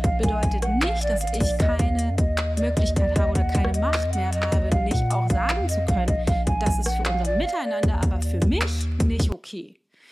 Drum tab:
HH |x-----x-----x-----x-----x-----x-----x-x-x-o-----|x-----x-----x-----x-----x-----x-----x-----x-----|x-----x-----x-----x-----x-----x-----x-----x-----|x-----x-----x-----x-----x-----x-----x-----x-----|
CP |------------------------x-----------------------|------------------------x-----------------------|------------------------x--------------x--------|------------------------x-----------------------|
SD |------------------r-----------------------------|------------------------------------------------|---------------r--------------------------------|------------------------------------------------|
BD |o-----o-----o-----------------------------o-----|o-----o-----------o-----------------o-----o-----|o-----o-----o-----------------------------o-----|o-----o-----------o-----------------o-----o-----|

HH |x-----x-----x-----x-----x-----x-----------------|x-----x-----x-----x-----x-----x-----x-----x-----|
CP |------------------------x-----------------------|------------------------x-----------------------|
SD |------------------r-----------------------------|------------------------------------------------|
BD |o-----o-----o-----------------------------------|o-----o-----------o-----------------o-----o-----|